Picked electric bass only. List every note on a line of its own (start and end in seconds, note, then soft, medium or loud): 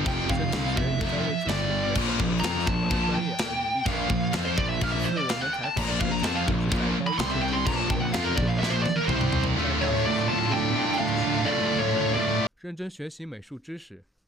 0.05 0.28 F1 loud
0.30 0.52 F1 medium
0.53 0.76 C2 loud
0.77 0.99 F1 medium
1.00 1.23 F1 loud
1.47 1.92 G1 medium
1.95 2.18 A#1 medium
2.19 2.42 A#1 medium
2.43 2.66 F2 medium
2.66 2.89 A#1 medium
2.90 3.13 A#1 loud
3.86 4.08 A#1 medium
4.09 4.32 A#1 medium
4.34 4.56 F2 loud
4.58 4.80 A#1 medium
4.81 5.04 A#1 loud
5.77 5.99 A#1 loud
6.00 6.21 A#1 medium
6.22 6.45 F2 loud
6.48 6.70 A#1 medium
6.71 6.94 A#1 loud
7.18 7.63 C2 loud
7.66 7.88 A#1 medium
7.89 8.12 A#1 medium
8.14 8.36 F2 loud
8.37 8.59 A#1 medium
8.62 8.84 A#1 loud
9.08 9.52 C2 loud